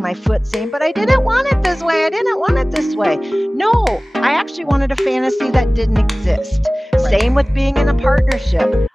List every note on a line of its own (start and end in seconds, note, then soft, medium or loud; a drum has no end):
0.00 0.59 G#3 medium
0.00 0.59 A#3 medium
0.00 0.60 D#4 medium
0.00 0.50 G#4 medium
0.00 0.60 G#4 loud
0.26 kick medium
0.54 0.82 A#4 medium
0.54 finger snap loud
0.82 1.10 C#5 medium
0.95 1.07 G#3 medium
0.95 1.07 A#3 medium
0.95 1.07 D#4 medium
0.95 1.07 G#4 medium
1.09 1.43 G3 medium
1.09 1.43 C4 medium
1.09 1.43 D#4 medium
1.09 1.43 G4 medium
1.09 1.95 C5 loud
1.09 kick loud
1.51 2.29 G3 medium
1.51 2.29 C4 medium
1.51 2.29 D#4 medium
1.51 2.29 G4 medium
1.51 kick medium
1.65 finger snap loud
1.93 2.19 G#4 medium
2.21 2.49 G4 medium
2.48 3.04 G3 medium
2.48 3.04 C4 medium
2.48 3.03 D#4 medium
2.48 2.77 F4 medium
2.48 3.03 G4 medium
2.48 kick medium
2.76 3.02 D#4 medium
2.76 finger snap loud
3.04 3.93 A#3 medium
3.04 3.93 C#4 medium
3.04 3.93 D#4 medium
3.04 3.33 F4 medium
3.04 3.93 G4 medium
3.32 4.97 G4 medium
3.74 kick medium
3.87 finger snap loud
4.15 5.04 A#3 medium
4.15 5.04 C#4 medium
4.15 5.04 D#4 medium
4.15 5.04 G4 loud
4.71 kick medium
4.98 5.27 G4 loud
4.98 finger snap loud
5.26 5.52 G#4 medium
5.40 5.51 A#3 medium
5.40 5.51 C#4 medium
5.40 5.51 D#4 medium
5.40 5.51 G4 medium
5.54 5.76 G#1 loud
5.54 5.87 G#3 medium
5.54 5.87 A#3 medium
5.54 5.87 D#4 medium
5.54 5.88 G#4 medium
5.54 6.40 A#4 loud
5.54 kick loud
5.82 6.04 G#1 loud
5.96 6.73 G#3 medium
5.96 6.74 A#3 medium
5.96 6.74 D#4 medium
5.96 6.74 G#4 medium
5.96 kick medium
6.09 finger snap loud
6.23 6.34 A#1 medium
6.37 6.63 C#5 medium
6.51 6.62 G#1 loud
6.65 6.91 D#5 loud
6.93 7.15 G#1 medium
6.93 7.59 G#3 medium
6.93 7.60 A#3 medium
6.93 7.60 D#4 medium
6.93 7.60 G#4 medium
6.93 7.72 C5 loud
6.93 kick medium
7.20 7.42 A#1 medium
7.20 finger snap loud
7.48 7.70 G1 medium
7.76 7.98 G#1 loud
7.76 8.43 G#3 medium
7.76 8.43 A#3 medium
7.76 8.43 D#4 medium
7.76 8.43 F4 medium
7.76 8.02 A#4 loud
8.04 8.26 G#1 loud
8.04 8.32 C5 loud
8.18 kick medium
8.32 8.60 C#5 loud
8.32 finger snap loud
8.46 8.57 A#1 medium
8.59 8.88 G#3 medium
8.59 8.88 A#3 medium
8.59 8.88 D#4 medium
8.59 8.88 G#4 medium
8.59 8.74 C5 loud
8.73 8.84 G#1 loud
8.73 8.88 A#4 loud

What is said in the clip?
my foot saying, but I didn't want it this way. I didn't want it this way. No, I actually wanted a fantasy that didn't exist. Right. Same with being in a partnership.